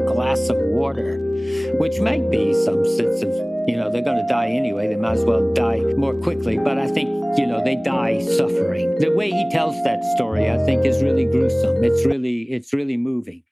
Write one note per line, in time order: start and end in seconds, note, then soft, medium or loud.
0.00 1.92 E2 medium
0.00 1.93 G3 soft
0.00 1.94 A#3 medium
0.00 1.95 C4 medium
0.00 1.96 E4 medium
0.00 2.00 G4 medium
0.00 0.22 C5 medium
0.25 0.60 C5 medium
0.59 0.75 A#4 medium
0.95 1.66 G4 medium
1.64 2.35 C5 medium
1.96 2.32 E2 soft
1.96 2.32 G3 soft
1.96 2.33 A#3 soft
1.96 2.33 C4 soft
2.00 2.34 E4 soft
2.00 2.34 A#4 soft
2.29 5.06 F3 medium
2.29 5.07 G#3 medium
2.34 5.08 C4 soft
2.34 5.10 D#4 medium
2.34 3.05 A#4 loud
2.39 5.11 G4 medium
3.04 3.39 C5 medium
3.39 4.10 D#5 medium
4.09 4.44 F5 medium
4.44 4.79 D#5 medium
4.79 5.10 C5 medium
5.07 6.46 E2 medium
5.07 6.47 G3 medium
5.12 6.49 A#3 soft
5.12 6.50 C4 medium
5.12 5.85 A#4 medium
5.16 6.51 E4 medium
5.16 6.52 G4 medium
5.83 6.54 G4 medium
6.47 7.86 F3 medium
6.47 7.87 G#3 medium
6.53 7.89 C4 medium
6.53 7.90 D#4 medium
6.53 7.53 G#4 medium
6.58 7.91 G5 medium
7.22 7.58 F5 medium
7.58 7.73 D#5 medium
7.87 10.29 F3 medium
7.87 10.30 F#3 soft
7.91 7.99 G#3 soft
7.91 10.32 C#4 medium
7.91 8.27 C#5 medium
7.95 10.34 A#3 medium
7.95 10.33 F4 medium
7.95 10.34 G#4 medium
8.27 8.57 A#4 loud
8.56 8.61 C#5 medium
8.62 8.97 C5 medium
8.97 9.12 A#4 medium
9.32 9.97 F5 medium
10.01 10.17 F5 medium
10.31 12.12 F2 medium
10.31 12.12 G#3 medium
10.35 12.12 C3 medium
10.35 12.12 D#4 medium
10.35 10.72 D#5 medium
10.39 12.12 G4 medium
10.39 12.12 A#4 medium
10.71 11.06 C5 loud
11.06 11.41 A#4 medium
11.41 11.76 C5 loud
11.76 12.11 A#4 loud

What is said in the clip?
glass of water, which might be some sense of You know, they're going to die anyway. They might as well die more quickly. But I think, you know, they die suffering. The way he tells that story, I think, is really gruesome. It's really, it's really moving.